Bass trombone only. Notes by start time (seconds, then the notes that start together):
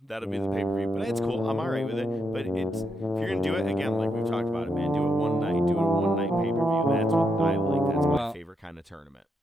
0.23 G2
1.06 A#2
1.34 A2
1.61 C3
1.89 A#2
2.17 A2
2.45 F#2
2.72 A2
3.00 A2
3.28 F#2
3.56 G2
3.83 A2
4.12 A#2
4.66 F2
4.93 G2
5.21 A2
5.48 F2
5.75 G2
6.30 A#2
6.84 A2
7.39 G2
7.94 F2